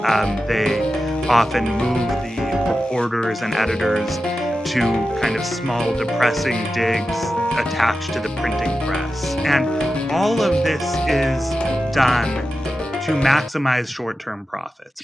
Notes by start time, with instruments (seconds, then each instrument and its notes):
Already playing: upright bass D2, grand piano F3 F4 G#4
0.08 trombone G3, vibraphone G5, high bongo, high conga, high timbale, low timbale, short guiro
0.22 upright bass G1, grand piano D3 D4 D5, trombone F3, vibraphone F5, high conga, high timbale, short guiro
0.37 trombone D3, vibraphone D5, high bongo, high conga, long guiro
0.51 upright bass B1, grand piano F3 F4 G4, high bongo, high conga
0.65 upright bass C2, trombone C3, vibraphone C5, high bongo, low bongo, high conga, high timbale, low timbale, short guiro
0.79 trombone D3, grand piano D#3 D#4 D#5, vibraphone D5, high bongo, short guiro
0.94 grand piano D#3 D#4 D#5, trombone D#3, vibraphone D#5, high bongo, high conga, high timbale, long guiro
1.08 high conga, high timbale
1.23 grand piano G3 G4 A#4, high bongo, high conga, high timbale, low timbale, short guiro
1.37 upright bass C2, high conga, short guiro
1.51 grand piano D#3 D#4 D#5, trombone G3, vibraphone G5, high bongo, high conga, high timbale, long guiro
1.66 grand piano G3 G4 A#4, high conga, high timbale
1.80 upright bass G1, trombone F3, vibraphone F5, high bongo, low bongo, high conga, low timbale, short guiro
1.95 grand piano F3 F4 F5, high conga, high timbale, short guiro
2.07 upright bass G1, trombone C#3, grand piano C#4 F4 G4, vibraphone C#5 F5 G5, low bongo, low conga, high timbale, long guiro
2.37 upright bass G1, trombone C#3, grand piano C#4 F4 G4, vibraphone C#5 F5 G5, low bongo, low conga, high timbale, long guiro
2.51 upright bass G1, trombone C#3, grand piano C#4 F4 G4, vibraphone C#5 F5 G5, low bongo, low conga, high timbale, long guiro
2.65 upright bass C2, trombone E3, grand piano C4 E4 G4, vibraphone C5 E5 G5, low bongo, low conga, high timbale, long guiro
3.23 grand piano F3 F4 F5, high bongo, high conga, long guiro
3.38 high conga, high timbale
3.52 grand piano G#3 G#4 C5, trombone A#3, vibraphone A#4, high bongo, high conga, high timbale, short guiro
3.66 upright bass F2, short guiro
3.80 grand piano F3 F4 F5, trombone C4, vibraphone C5, high bongo, high conga, high timbale
3.94 grand piano G#3 G#4 C5, high conga, high timbale
4.08 upright bass F2, high bongo, low bongo, high conga, low timbale, short guiro
4.24 grand piano F3 F4 F5, high timbale, short guiro
4.37 trombone D4, vibraphone D5, high bongo, high conga, high timbale, long guiro
4.52 grand piano A3 A4 C5, high conga
4.65 high bongo, high conga, high timbale, short guiro
4.80 upright bass C2, grand piano F3 F4 F5, trombone G4, vibraphone G5, high bongo, high conga, low conga, high timbale, short guiro
4.94 high bongo, high conga, low conga, long guiro
5.09 grand piano A3 A4 C5, high bongo, high conga
5.23 upright bass A#1, high bongo, low bongo, high conga, high timbale, low timbale, short guiro
5.37 grand piano F3 F4 F5, high bongo, high conga, short guiro
5.51 grand piano F3 F4 F5, high bongo, high conga, long guiro
5.66 high conga, high timbale
5.80 grand piano A3 A4 A#4, trombone C4, vibraphone C5, high bongo, high conga, high timbale, short guiro
5.94 upright bass A#2, short guiro
6.08 grand piano F3 F4 F5, trombone D4, vibraphone D5, high bongo, high conga, high timbale, long guiro
6.21 grand piano A3 A4 A#4, high conga, high timbale
6.37 upright bass G2, high bongo, low bongo, high conga, short guiro
6.50 grand piano F3 F4 F5, high timbale, short guiro
6.65 trombone F4, vibraphone F5, high bongo, high conga, high timbale
6.79 grand piano A#3 A#4 C#5, high conga
6.94 high bongo, high conga, high timbale, short guiro
7.08 upright bass F#2, grand piano E3 E4 E5, trombone A#4, vibraphone A#5, high bongo, high conga, low conga, high timbale, short guiro
7.23 high bongo, high conga, low conga, long guiro
7.36 grand piano A#3 A#4 C#5, high conga
7.51 upright bass F2, low bongo, high conga, high timbale, short guiro
7.65 grand piano D#3 D#4 D#5, low bongo, high conga, short guiro
7.80 grand piano D#3 D#4 D#5, high bongo, high conga, long guiro
7.95 high conga, high timbale
8.08 grand piano G#3 G#4 C5, trombone D#4, vibraphone D#5, high bongo, high conga, high timbale, short guiro
8.23 upright bass C2, short guiro
8.37 grand piano D#3 D#4 D#5, trombone F4, vibraphone F5, high bongo, high conga, high timbale, long guiro
8.51 grand piano G#3 G#4 C5, high conga, high timbale
8.66 upright bass B1, high bongo, low bongo, high conga, short guiro
8.80 grand piano D#3 D#4 D#5, high timbale, short guiro
8.95 high bongo, high conga, high timbale, long guiro
9.09 grand piano F#3 F#4 A4, high conga
9.23 trombone C#4, vibraphone C#5, high bongo, high conga, high timbale, short guiro
9.37 upright bass F#2, grand piano D#3 D#4 D#5, high bongo, high conga, low conga, high timbale, short guiro
9.52 trombone D#4, vibraphone D#5, high bongo, high conga, low conga, long guiro
9.66 grand piano F#3 F#4 A4, high bongo, high conga
9.80 upright bass A#1, high bongo, low bongo, high conga, high timbale, low timbale, short guiro
9.94 grand piano C#3 C#4 C#5, high bongo, high conga, short guiro
10.09 grand piano C#3 C#4 C#5, high bongo, long guiro
10.22 high conga, high timbale
10.37 grand piano F3 F4 G#4, trombone C4, vibraphone C5, high bongo, high conga, high timbale, short guiro
10.51 upright bass F2, short guiro
10.65 grand piano C#3 C#4 C#5, trombone C#4, vibraphone C#5, high bongo, high conga, high timbale, long guiro
10.80 grand piano F3 F4 G#4, trombone F4, vibraphone F5, high conga, high timbale
10.94 upright bass C2, high bongo, low bongo, high conga, short guiro
11.09 grand piano C3 C4 C5, trombone E4, vibraphone E5, high timbale, short guiro
11.22 high bongo, high conga, high timbale, long guiro
11.36 grand piano E3 E4 G#4, high conga
11.51 high bongo, high conga, high timbale, short guiro
11.61 upright bass G#1, high bongo
11.65 grand piano C3 C4 C5, high conga, low conga, high timbale, short guiro
11.70 low bongo
11.80 high conga, long guiro
11.94 grand piano E3 E4 G#4, high conga
11.98 low bongo
12.08 upright bass C2, low bongo, high conga, high timbale, low timbale, short guiro
12.22 grand piano C3 C4 C5, high conga, short guiro
12.27 low bongo
12.36 grand piano D#3 A#3 D4, high bongo, high conga, long guiro
12.51 high conga, high timbale
12.65 grand piano D#4 A#4 C5 D#5, high bongo, high conga, high timbale, short guiro
12.79 upright bass G2, grand piano D4 G4 A#4 D5, short guiro
12.93 grand piano F4 F5, high bongo, high conga, high timbale, long guiro
13.08 grand piano D#4 A#4 C5 D#5, high conga, high timbale
13.22 upright bass A2, high bongo, low bongo, high conga, short guiro
13.37 high timbale, short guiro